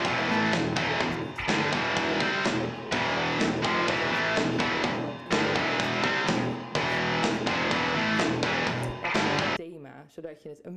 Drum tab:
CC |x-x-x-x-|x-x-x-x-|x-x-x-x-|x-x-x-x-|
SD |--o---o-|--o---o-|--o---o-|--o---o-|
BD |o--oo--o|oo--o--o|o--oo--o|oo--o--o|

CC |x-x-x-x-|
SD |--o---o-|
BD |o--oo--o|